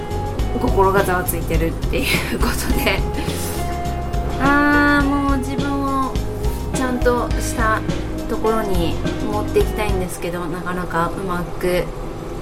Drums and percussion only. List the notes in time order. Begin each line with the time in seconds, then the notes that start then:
0.11 closed hi-hat
0.26 closed hi-hat
0.39 kick, closed hi-hat
0.68 kick, closed hi-hat
0.83 closed hi-hat
0.97 snare
1.26 closed hi-hat
1.41 closed hi-hat
1.54 kick, closed hi-hat
1.71 closed hi-hat
1.82 kick, closed hi-hat
1.99 snare, closed hi-hat
2.14 snare
2.28 closed hi-hat
2.41 kick, closed hi-hat
2.57 closed hi-hat
2.70 kick, closed hi-hat
2.86 closed hi-hat
2.98 kick, closed hi-hat
3.14 closed hi-hat
3.27 snare
3.42 closed hi-hat
3.56 closed hi-hat
3.72 closed hi-hat
3.85 closed hi-hat
4.01 closed hi-hat
4.13 kick, closed hi-hat
4.30 snare, closed hi-hat
4.44 snare
4.72 closed hi-hat
4.88 closed hi-hat
5.00 kick, closed hi-hat
5.29 kick, closed hi-hat
5.44 closed hi-hat
5.58 snare
5.87 closed hi-hat
6.02 closed hi-hat
6.15 kick, closed hi-hat
6.43 kick, closed hi-hat
6.59 closed hi-hat
6.74 snare
6.88 closed hi-hat
7.02 kick, closed hi-hat
7.18 closed hi-hat
7.30 kick, crash
7.59 kick, closed hi-hat
7.74 closed hi-hat
7.89 snare
8.18 closed hi-hat
8.33 closed hi-hat
8.46 closed hi-hat
8.62 closed hi-hat
8.73 kick, closed hi-hat
8.90 snare, closed hi-hat
9.05 snare
9.19 closed hi-hat
9.33 closed hi-hat
9.48 closed hi-hat
9.60 kick, closed hi-hat
9.76 closed hi-hat
9.89 kick, closed hi-hat